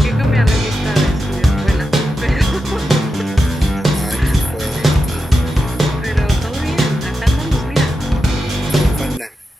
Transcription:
0.00 D2
0.12 mid tom
0.23 D2, floor tom, mid tom
0.35 mid tom
0.47 G1, kick, crash
0.71 G1, closed hi-hat
0.84 snare, closed hi-hat
0.95 G1, snare, closed hi-hat
1.08 kick, closed hi-hat
1.20 G1, closed hi-hat
1.32 closed hi-hat
1.44 G2, kick, closed hi-hat
1.57 snare
1.68 D2, kick, closed hi-hat
1.80 closed hi-hat
1.93 D2, snare, closed hi-hat
2.17 B1, closed hi-hat
2.29 kick
2.41 C2, kick, closed hi-hat
2.53 closed hi-hat
2.64 C2, closed hi-hat
2.78 snare, closed hi-hat
2.89 A2, snare, closed hi-hat
3.02 closed hi-hat
3.13 G2, closed hi-hat
3.27 closed hi-hat
3.37 E2, kick, closed hi-hat
3.49 snare, closed hi-hat
3.61 G2, kick, closed hi-hat
3.84 C2, snare, closed hi-hat
3.98 closed hi-hat
4.11 C2, closed hi-hat
4.22 kick, snare
4.34 E1, kick, closed hi-hat
4.59 E1, closed hi-hat
4.71 snare, closed hi-hat
4.84 E1, snare, closed hi-hat
4.96 kick, closed hi-hat
5.08 E1, closed hi-hat
5.19 closed hi-hat
5.32 E2, kick, closed hi-hat
5.45 snare
5.56 B1, kick, closed hi-hat
5.67 closed hi-hat
5.79 B1, snare, closed hi-hat
6.04 E1, closed hi-hat
6.17 kick
6.29 E1, kick, closed hi-hat
6.41 closed hi-hat
6.53 E1, closed hi-hat
6.65 snare, closed hi-hat
6.78 D2, snare, closed hi-hat
6.89 closed hi-hat
7.01 B1, closed hi-hat
7.14 closed hi-hat
7.27 A1, kick, closed hi-hat
7.39 snare, closed hi-hat
7.51 B1, kick, closed hi-hat
7.75 E1, snare, closed hi-hat
7.88 closed hi-hat
7.98 F#1, closed hi-hat
8.12 kick
8.24 G1, kick, crash
8.47 G1, closed hi-hat
8.62 snare, closed hi-hat
8.72 G1, snare, closed hi-hat
8.85 kick, closed hi-hat
8.96 G1, closed hi-hat
9.10 closed hi-hat

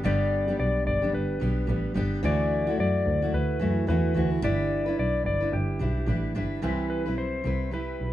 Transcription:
0.04 G1 G2 D3 G3 B3 D4 G4 D5
0.48 G3 B3 D4 G4
0.59 B1 D5
0.86 G1 D5
1.02 G3 B3 D4 G4
1.14 G1 B4
1.40 B1 G3 B3 D4 G4
1.67 A1 G3 B3 D4 G4
1.94 G1 G3 B3 D4 G4
2.23 D2 D3 E3 A3 E4 F#4 D5
2.67 A3 E4 F#4
2.78 F#2 D5
3.05 D2
3.22 A3 E4 F#4
3.33 D2 B4
3.60 F#2 E3 A3 E4 F#4
3.87 E2 E3 A3 E4 F#4 B4
4.14 D2 E3 A3 E4 F#4
4.42 G1 G3 D4 E4 B4 D5
4.86 D4 E4 B4
4.98 B1 D5
5.25 G1 D5
5.40 D4 E4 B4
5.52 G1 G4
5.79 B1 G3 D4 E4 B4
6.06 A1 G3 D4 E4 B4
6.35 G1 G3 D4 E4 B4
6.62 C2 C3 E3 G3 C4 E4 B4
6.90 B4
7.06 B1 G3 C4 E4 B4
7.18 C5
7.44 C2 G3 C4 E4 B4
7.71 G3 C4 E4 B4
8.00 B1

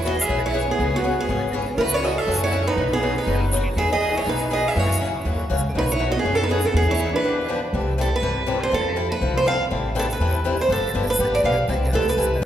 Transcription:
Already playing: E2
0.05 E3 F#3 B3 E4 F#4 G#4 D#5
0.19 G#4 E5
0.29 B1 E3 F#3 B3 E4 G#4
0.45 E4 C#5
0.54 E3 F#3 B3 E4 G#4
0.69 B3 G#4
0.78 C#2 C#3 E3 B3 C#4 G#4
0.94 B3 F#4
1.04 C#3 E3 B3 C#4 G#4
1.19 B3 G#4
1.28 G#1 C#3 E3 B3 C#4 G#4
1.53 C#3 E3 B3 C#4 G#4
1.74 C#2 C#4 E4 A#4
1.79 C#3 E3 A3 C#4 F#4 B4
1.92 E4 C#5
2.02 C#3 E3 A3 C#4 F#4 D#5
2.16 A4 E5
2.27 F#2 C#3 E3 A3 C#4 F#4
2.42 E4 C#5
2.52 C#3 E3 A3 C#4 F#4
2.67 D#4 B4
2.76 B1 B2 F#3 B3 D#4 F#4
2.93 B3 G#4
3.02 B2 F#3 B3 D#4 F#4
3.18 D#4 B4
3.26 F#1 B2 F#3 B3 D#4 F#4
3.52 B2 F#3 B3 D#4 F#4
3.76 E2 E3 B3 D#4 G#4 E5
3.92 G#4 D#5
4.01 E3 B3 D#4 G#4
4.16 E4 C#5
4.25 B1 E3 B3 D#4 G#4 B4
4.50 E3 B3 D#4 G#4 D#5
4.67 G#4 E5
4.75 F#2 C#3 E3 A#3 C#4 E4 F#4
4.79 C#5
5.00 C#3 E3 A#3 C#4 F#4
5.25 D#2 C#3 E3 A#3 C#4 F#4
5.50 C#2 C#3 E3 A#3 C#4 F#4
5.75 B1 B2 F#3 A3 D#4 F#4 B4
5.92 E4 C#5
5.99 B2 F#3 A3 D#4 F#4
6.10 F#4 D#5
6.17 B3 G#4
6.24 F#2 B2 F#3 A3 D#4 F#4
6.33 C#4 A4
6.41 D#4 B4
6.49 B2 F#3 A3 B3 D#4 F#4 G#4
6.64 C#4 A4
6.74 E2 E3 B3 D#4 G#4
6.88 E4 C#5
6.99 E3 B3 D#4 G#4
7.13 D4 B4
7.24 D3 F3 B3 D4 G4
7.48 D3 F3 B3 D4 G4
7.73 C2 C3 E3 G3 C4 E4 A4
7.98 C3 E3 G3 C4 E4 A4
8.16 B4
8.22 G1 C3 E3 G3 C4 E4 A4
8.46 C3 E3 G3 C4 E4 A4
8.63 C5
8.72 F2 F3 C4 E4 A4
8.96 F3 C4 E4 A4
9.12 B4
9.21 C2 F3 C4 E4 A4
9.37 C5
9.46 F3 C4 E4 A4 F5
9.70 A1 E3 G3 C4 E4 A4
9.95 E3 G3 C4 E4 A4
9.99 A4
10.13 B4
10.19 E2 E3 G3 C4 E4 A4
10.45 E3 G3 C4 E4 A4
10.61 C5
10.69 G1 D3 F3 B3 D4 G4 A4
10.94 G1 D3 F3 B3 D4 G4
11.10 B4
11.19 A1 D3 F3 B3 D4 G4
11.35 D5
11.43 B1 D3 F3 B3 D4 G4 F5
11.68 C2 C3 E3 G3 C4 E4 A4
11.92 D2 C3 E3 G3 C4 E4 A4
12.09 B4
12.17 C2 C3 E3 G3 C4 E4 A4

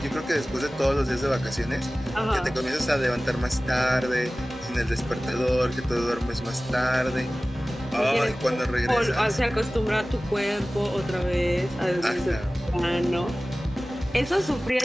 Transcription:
Already playing: G3 C4 D#4
0.11 C4, snare, ride, tambourine
0.24 C4, ride
0.35 A#2, snare, ride, tambourine
0.48 C2 C3, ride, tambourine
0.60 ride, tambourine
0.72 D#3
0.84 C2 F3, kick, ride, tambourine
0.97 C4, kick, tambourine
1.08 C4, snare, ride, tambourine
1.21 C2 A#2, snare, tambourine
1.33 C3, ride, tambourine
1.46 tambourine
1.57 C2 D#3, kick, ride, tambourine
1.70 F3, ride
1.81 C4, ride, tambourine
1.94 C2 C4, kick
2.06 A#2, snare, ride, tambourine
2.18 C3, snare
2.31 kick, ride, tambourine
2.43 C2 D#3, tambourine
2.55 F3, open hi-hat, tambourine
2.68 C4
2.79 C2 C4, snare, ride, tambourine
2.92 A#2, tambourine
3.04 C3, ride, tambourine
3.16 C2, snare, tambourine
3.28 D#3, ride, tambourine
3.41 F3, kick, tambourine
3.52 C2 C4 G4, kick, ride, tambourine
3.66 C4
3.77 A#2, snare, ride, tambourine
3.89 C2 C3, tambourine
4.01 snare, ride, tambourine
4.14 D#3, ride
4.25 F3, snare, ride, tambourine
4.38 C2 C4, ride, tambourine
4.50 C4, ride, tambourine
4.63 A#2
4.74 C2 C3, kick, ride, tambourine
4.87 kick, tambourine
4.99 D#3, snare, ride, tambourine
5.11 C2 F3, snare, tambourine
5.23 C4, ride, tambourine
5.36 C4, tambourine
5.48 C2 A#2, kick, ride, tambourine
5.60 C3, ride
5.72 ride, tambourine
5.84 C2 D#3, kick
5.96 F3, snare, ride, tambourine
6.09 C4, snare
6.21 C4, kick, ride, tambourine
6.33 C2 A#2, tambourine
6.45 C3, open hi-hat, tambourine
6.69 C2 D#3, snare, ride, tambourine
6.82 C4, tambourine
6.94 C4, ride, tambourine
7.06 C2 C3, snare, tambourine
7.18 C3, snare, ride, tambourine
7.31 D#3, snare, tambourine
7.43 C2 D#4, kick, ride, tambourine
7.55 D#3
7.67 F3, snare, ride, tambourine
7.79 C2 C4, tambourine
7.91 C4, snare, ride, tambourine
8.04 A#2, ride
8.15 C3, snare, ride, tambourine
8.28 C2, ride, tambourine
8.40 D#3, ride, tambourine
8.53 F3
8.65 C2 C4, kick, ride, tambourine
8.77 C4, kick, tambourine
8.89 A#2, snare, ride, tambourine
9.02 C2 C3, snare, tambourine
9.14 ride, tambourine
9.26 D#3, tambourine
9.38 C2 F3, kick, ride, tambourine
9.50 C4, ride
9.62 C4, ride, tambourine
9.75 C2 A#2, kick, tambourine
9.87 C3, snare, ride, tambourine
10.00 snare
10.11 D#3, kick, ride, tambourine
10.24 C2 F3, tambourine
10.36 C4, open hi-hat, tambourine
10.48 C4
10.60 C2 A#2, snare, ride, tambourine
10.73 C3, tambourine
10.85 ride, tambourine
10.96 C2 D#3, snare, tambourine
11.09 F3, ride, tambourine
11.21 C4, kick, tambourine
11.33 C2 C4 D4, kick, ride, tambourine
11.46 A#2
11.57 C3, snare, ride, tambourine
11.70 C2, tambourine
11.81 D#3, snare, ride, tambourine
11.95 F3, ride
12.06 C4, ride, tambourine
12.19 C2 C4, tambourine
12.30 A#2, kick, ride, tambourine
12.43 C3, kick
12.55 C2, kick, ride, tambourine
12.68 D#3, kick, tambourine
12.79 F3, snare, ride, tambourine
12.92 C2 C4, snare, tambourine
13.03 C4, snare, ride, tambourine
13.16 A#2, tambourine
13.28 C2 C3, snare, ride, tambourine
13.40 ride, tambourine
13.52 D#3, ride, tambourine
13.65 C2 F3, kick, tambourine
13.76 C4, snare, ride, tambourine
13.89 C4, snare, tambourine
14.01 A#2, kick, ride, tambourine
14.14 C2 C3, tambourine
14.26 open hi-hat, tambourine
14.38 D#3, tambourine
14.50 G1 F3, snare, ride, tambourine
14.62 C4, tambourine

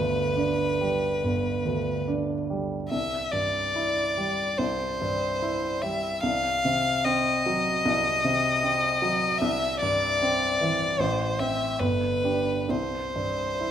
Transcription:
Already playing: G1 D2 B4
0.36 D4
0.81 G3
1.24 G1
1.65 D2
2.08 D4
2.50 G3
2.90 C2 E5
3.31 G2 D5
3.76 E4
4.17 G3
4.57 C2 C5
5.01 G2
5.42 E4
5.82 G3 E5
6.23 C2 F5
6.65 C3
7.05 C4 D#5
7.46 F#3
7.86 C2
8.24 C3
8.63 C4
9.02 F#3
9.38 C2 E5
9.81 G2 D5
10.22 C4
10.61 E3
11.00 A1 C5
11.39 C4 C5 E5
11.79 G1 B4
12.23 D4 G4
12.69 C2 C5
13.16 G2
13.61 E4

